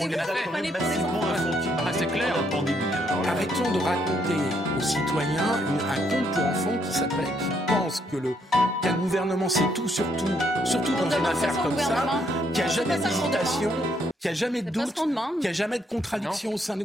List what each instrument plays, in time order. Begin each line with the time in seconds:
0.24 mandolin B4
0.38 mandolin D5
0.67 mandolin E5
0.79 tuba E2, nylon-string guitar E3 B3 E4 F#4, cavaquinho F#4 B4 E5 F#5, mandolin E5, pandeiro
0.95 nylon-string guitar B3 E4 F#4, cavaquinho B4 E5 F#5, mandolin F#5, pandeiro
1.07 cavaquinho F#4 B4 E5 F#5, pandeiro
1.21 tuba E2, nylon-string guitar B3 E4 F#4, cavaquinho F#4 B4 E5 F#5, mandolin G5, pandeiro
1.37 tuba E2, nylon-string guitar B2, mandolin F#5, pandeiro
1.52 cavaquinho B4 E5 F#5, mandolin F#5, pandeiro
1.64 nylon-string guitar B3 E4 F#4, cavaquinho F#4 B4 E5 F#5, pandeiro
1.78 tuba B1, mandolin D5, pandeiro
1.94 tuba E2, nylon-string guitar E3 C4 D4 G4, cavaquinho E4 G4 C5 D5, pandeiro
2.09 mandolin C5, pandeiro
2.21 cavaquinho E4 G4 C5 D5, mandolin D5, pandeiro
2.35 tuba G2, nylon-string guitar C4 D4 G4, cavaquinho E4 G4 C5 D5, pandeiro
2.51 tuba G2, nylon-string guitar E3, mandolin C5, pandeiro
2.66 cavaquinho G4 C5 D5, mandolin E5, pandeiro
2.79 nylon-string guitar C4 D4 G4, cavaquinho E4 G4 C5 D5, pandeiro
2.92 tuba E2, cavaquinho G4 C5, mandolin F#5, pandeiro
3.08 tuba F#2, nylon-string guitar F#3 C4 D4 A4, cavaquinho D4 C5 D5 F#5, mandolin F#5, pandeiro
3.24 cavaquinho C5 D5 F#5, mandolin A5, pandeiro
3.36 cavaquinho D4 C5 D5 F#5, pandeiro
3.49 tuba F#2, nylon-string guitar C4 D4 A4, cavaquinho D4 C5 D5 F#5, mandolin B5, pandeiro
3.65 tuba F#2, nylon-string guitar F#3, mandolin A5, pandeiro
3.80 nylon-string guitar C4 D4 A4, cavaquinho C5 D5 F#5, mandolin A5, pandeiro
3.94 cavaquinho D4 C5 D5 F#5, pandeiro
4.07 tuba F#2, nylon-string guitar F3 B3 D4, mandolin F5, pandeiro
4.24 nylon-string guitar G2, tuba G2, cavaquinho D4 G4 B4 F5, pandeiro
4.38 mandolin E5, pandeiro
4.51 cavaquinho D4 G4 B4 F5, mandolin F5, pandeiro
4.65 tuba D2, nylon-string guitar F3 B3 D4, cavaquinho D4 G4 B4 F5, pandeiro
4.80 tuba D2, nylon-string guitar D3, mandolin G5, pandeiro
4.95 nylon-string guitar F3 B3 D4, cavaquinho G4 B4 F5, mandolin B5, pandeiro
5.09 cavaquinho D4 G4 B4 F5, pandeiro
5.20 tuba D2, cavaquinho G4 B4 F5, mandolin A5, pandeiro
5.38 tuba G2, nylon-string guitar G2 E3 C4 E4, cavaquinho E4 G4 C5 E5, mandolin G5, pandeiro
5.53 cavaquinho G4 C5 E5, mandolin F#5, pandeiro
5.66 nylon-string guitar E3 C4 E4, cavaquinho E4 G4 C5 E5, pandeiro
5.79 tuba G2, cavaquinho E4 G4 C5 E5, mandolin G5, pandeiro
5.96 tuba G2, nylon-string guitar G2, mandolin E5, pandeiro
6.11 nylon-string guitar E3 C4 E4, cavaquinho G4 C5 E5, mandolin E5, pandeiro
6.23 cavaquinho E4 G4 C5 E5, pandeiro
6.36 tuba F2, nylon-string guitar F#3 A#3 C#4, mandolin F#5, pandeiro
6.53 tuba F#2, nylon-string guitar F#2, cavaquinho F#4 A#4 C#5 F#5, pandeiro
6.70 pandeiro
6.80 cavaquinho F#4 A#4 C#5 F#5, pandeiro
6.94 tuba C#2, nylon-string guitar F#3 A#3 C#4, cavaquinho F#4 A#4 C#5 F#5, pandeiro
7.10 tuba C#2, nylon-string guitar C#3, mandolin A#4, pandeiro
7.25 cavaquinho A#4 C#5 F#5, mandolin C#5, pandeiro
7.38 nylon-string guitar F#3 A#3 C#4, cavaquinho F#4 A#4 C#5 F#5, pandeiro
7.50 cavaquinho A#4 C#5 F#5, mandolin D#5, pandeiro
7.68 tuba B1, nylon-string guitar F#3 A3 B3, cavaquinho A4 B4 D#5, mandolin F#5 A5 B5, pandeiro
8.52 tuba B1, nylon-string guitar F#3 A3 B3, cavaquinho A4 B4 D#5, mandolin F#5 A5 B5, pandeiro
8.82 tuba B1, nylon-string guitar F#3 A3 B3, cavaquinho A4 B4 D#5, mandolin F#5 A5 B5, pandeiro
9.11 trombone G4
9.40 trombone F#4
9.55 tuba B1, nylon-string guitar F#3 A3 B3, cavaquinho A4 B4 D#5, mandolin F#5 A5 B5, pandeiro
9.97 tuba E2, nylon-string guitar E3 B3 D4 G4, cavaquinho D4 G4 B4 E5, pandeiro
10.12 cavaquinho G4 B4 E5, pandeiro
10.24 cavaquinho D4 G4 B4 E5, mandolin G5, pandeiro
10.38 nylon-string guitar B3 D4 G4, cavaquinho D4 G4 B4 E5, mandolin F#5, pandeiro
10.55 tuba B1, nylon-string guitar B2, pandeiro
10.69 nylon-string guitar B3 D4 G4, cavaquinho G4 B4 E5, pandeiro
10.82 cavaquinho D4 G4 B4 E5, mandolin E5, pandeiro
10.96 mandolin D5, pandeiro
11.12 tuba E2, nylon-string guitar E3 B3 D4 G4, cavaquinho D4 G4 B4 E5, mandolin B4, pandeiro
11.28 pandeiro
11.40 nylon-string guitar B3 D4 G4, cavaquinho D4 G4 B4 E5, pandeiro
11.54 cavaquinho D4 G4 B4 E5, pandeiro
11.70 tuba E2, nylon-string guitar B2, pandeiro
11.85 nylon-string guitar B3 D4 G4, cavaquinho G4 B4 E5, pandeiro
11.98 cavaquinho D4 G4 B4 E5, pandeiro
12.11 tuba E2, nylon-string guitar B3 C4 G4, cavaquinho G4 B4 E5, pandeiro
12.27 tuba E2, nylon-string guitar E3, cavaquinho E4 B4 C5 E5, pandeiro
12.42 cavaquinho B4 C5 E5, pandeiro
12.54 nylon-string guitar B3 C4 G4, cavaquinho E4 B4 C5 E5, mandolin F#5, pandeiro
12.68 cavaquinho E4 B4 C5 E5, mandolin E5, pandeiro
12.85 tuba G2, nylon-string guitar E3 B3 C4 G4, pandeiro
13.00 cavaquinho B4 C5 E5, pandeiro
13.11 cavaquinho E4 B4 C5 E5, mandolin D5, pandeiro
13.24 nylon-string guitar B3 C4 G4, mandolin C5, pandeiro
13.40 tuba E2, nylon-string guitar E3 B3 C4 G4, cavaquinho E4 B4 C5, mandolin A4, pandeiro
13.44 cavaquinho E5
13.58 pandeiro
13.70 cavaquinho E4 B4 C5 E5, pandeiro
13.83 nylon-string guitar B3 C4 G4, cavaquinho E4 B4 C5 E5, pandeiro
13.99 tuba E2, nylon-string guitar E3, pandeiro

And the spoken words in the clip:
on est quand même massivement infantilisé bah, c'est clair. la pandémie. Hein. Arrêtons de raconter aux citoyens un conte pour enfants qui, qui pense que le qu'un gouvernement c'est tout sur tout, surtout dans une affaire comme ça, qui a jamais d'hésitation, qu'il n'y a jamais de doute, qu'il n'y a jamais de contradiction au sein du